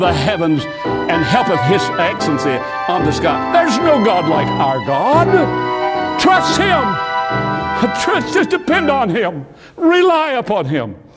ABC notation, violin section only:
X:1
M:4/4
L:1/8
Q:1/4=111
K:Em
V:1 name="Violin section"
g2 b6 | a6 c'2 | b2 a2 b4 | b4 g2 a2 |
g z6 z |]